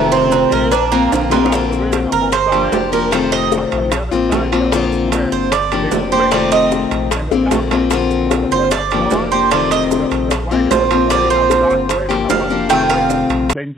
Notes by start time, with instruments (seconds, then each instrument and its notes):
Already playing: sub bass F1, steel-string acoustic guitar C3 D#3 A3 C4 F4, cuban tres A3
0.12 cuban tres C4, maracas
0.32 cowbell, low timbale, low agogo, maracas
0.52 sub bass A#1, cuban tres A#4, maracas
0.72 cuban tres D4, muted steel-string acoustic guitar stroke, cowbell, low agogo, maracas
0.92 cuban tres A#3, steel-string acoustic guitar A#3 C4 F4, low agogo, maracas
1.12 sub bass A#1, steel-string acoustic guitar D3 A#3 C4 F4, cowbell, high timbale, maracas
1.31 steel-string acoustic guitar A#3 C4 F4, cuban tres F4, cowbell, high bongo, low timbale, low agogo, maracas
1.46 low bongo
1.52 steel-string acoustic guitar D3 A#3 C4 F4, high bongo, high timbale, maracas
1.72 high bongo, maracas
1.92 high bongo, high timbale, low timbale, maracas
2.12 sub bass G1, cuban tres A#4, high bongo, maracas
2.32 cuban tres C5, muted steel-string acoustic guitar stroke, high bongo, high timbale, maracas
2.52 steel-string acoustic guitar F3 A#3 D4 G4, high bongo, high timbale, maracas
2.72 sub bass F1, steel-string acoustic guitar F3 A#3 D4 G4, high bongo, low bongo, low timbale, maracas
2.92 steel-string acoustic guitar F3 A#3 D4 G4, cuban tres A#4, maracas
3.11 steel-string acoustic guitar C3 D#3 A3 C4 F4, cuban tres C5, high bongo, high timbale, maracas
3.32 cuban tres D#5, high bongo, high timbale, maracas
3.52 high bongo, low timbale, maracas
3.72 sub bass A#1, high bongo, high timbale, maracas
3.92 muted steel-string acoustic guitar stroke, high bongo, high timbale, maracas
4.11 sub bass A1, steel-string acoustic guitar A#3 C4 F4, high bongo, maracas
4.31 sub bass A#1, steel-string acoustic guitar D3 A#3 C4 F4, high bongo, low bongo, high timbale, low timbale, maracas
4.52 steel-string acoustic guitar A#3 C4 F4, high timbale, maracas
4.71 steel-string acoustic guitar D3 A#3 C4 F4, high bongo, high timbale, maracas
4.92 high bongo, maracas
5.12 high bongo, high timbale, low timbale, maracas
5.32 sub bass G1, cuban tres C5, high bongo, maracas
5.52 cuban tres D5, muted steel-string acoustic guitar stroke, high bongo, high timbale, maracas
5.72 steel-string acoustic guitar F3 A#3 D4 G4, high bongo, high timbale, maracas
5.91 sub bass F1, steel-string acoustic guitar F3 A#3 D4 G4, high bongo, low bongo, low timbale, maracas
6.12 steel-string acoustic guitar F3 A#3 D4 G4, cuban tres C5, maracas
6.31 steel-string acoustic guitar C3 D#3 A3 C4 F4, cuban tres D5, high bongo, high timbale, maracas
6.51 cuban tres D#5, high bongo, high timbale, maracas
6.71 high bongo, low timbale, maracas
6.91 sub bass A#1, high bongo, high timbale, maracas
7.11 muted steel-string acoustic guitar stroke, high bongo, high timbale, maracas
7.31 sub bass A1, steel-string acoustic guitar A#3 C4 F4, high bongo, maracas
7.51 sub bass A#1, steel-string acoustic guitar D3 A#3 C4 F4, high bongo, high timbale, low timbale, maracas
7.71 steel-string acoustic guitar A#3 C4 F4, low bongo, high timbale, maracas
7.90 steel-string acoustic guitar D3 A#3 C4 F4, high bongo, high timbale, maracas
8.11 high bongo, maracas
8.31 high bongo, high timbale, low timbale, maracas
8.51 sub bass G1, cuban tres C5, high bongo, maracas
8.71 cuban tres D5, muted steel-string acoustic guitar stroke, high bongo, high timbale, maracas
8.91 steel-string acoustic guitar F3 A#3 D4 G4, high bongo, high timbale, maracas
9.10 sub bass F1, steel-string acoustic guitar F3 A#3 D4 G4, high bongo, low bongo, low timbale, maracas
9.31 steel-string acoustic guitar F3 A#3 D4 G4, cuban tres C5, maracas
9.51 steel-string acoustic guitar C3 D#3 A3 C4 F4, cuban tres D5, high bongo, high timbale, maracas
9.71 cuban tres D#5, high bongo, high timbale, maracas
9.91 high bongo, low timbale, maracas
10.11 sub bass A#1, high bongo, high timbale, maracas
10.31 muted steel-string acoustic guitar stroke, high bongo, high timbale, maracas
10.51 steel-string acoustic guitar A#3 C4 F4, high bongo, maracas
10.70 sub bass A#1, steel-string acoustic guitar D3 A#3 C4 F4, cuban tres C5, high bongo, low bongo, high timbale, low timbale, maracas
10.91 steel-string acoustic guitar A#3 C4 F4, high timbale, maracas
11.10 steel-string acoustic guitar D3 A#3 C4 F4, cuban tres D5, high bongo, high timbale, maracas
11.30 cuban tres C5, high bongo, maracas
11.50 high bongo, high timbale, low timbale, maracas
11.70 sub bass G1, high bongo, maracas
11.89 muted steel-string acoustic guitar stroke, high bongo, high timbale, maracas
12.09 steel-string acoustic guitar F3 A#3 D4 G4, high bongo, high timbale, maracas
12.29 sub bass F1, steel-string acoustic guitar F3 A#3 D4 G4, cuban tres F5, high bongo, low bongo, low timbale, maracas
12.50 steel-string acoustic guitar F3 A#3 D4 G4, maracas
12.69 steel-string acoustic guitar C3 D#3 A3 C4 F4, cuban tres G5, high bongo, high timbale, maracas
12.90 cuban tres F5, high bongo, high timbale, maracas
13.10 high bongo, low timbale, maracas
13.29 sub bass A#1, high bongo, high timbale, maracas
13.49 muted steel-string acoustic guitar stroke, high bongo, high timbale, maracas